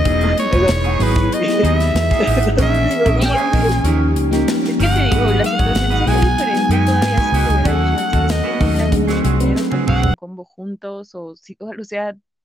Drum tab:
HH |xxxxxxoxxxxxxxox|xxxxxxoxx-xxx-ox|xxxxxxoxxxxxxxox|x-xxx-oxxxxx----|
SD |----o--o-o-ooo--|----o--o---ooo--|----o--o-o-ooo--|----o--o-o--o---|
T1 |----------------|----------------|----------------|-------------o--|
T2 |----------------|----------------|----------------|--------------o-|
FT |----------------|----------------|----------------|---------------o|
BD |o--o---o-----o--|o--o--o---------|o--o---o-----o--|o--o--o-o-------|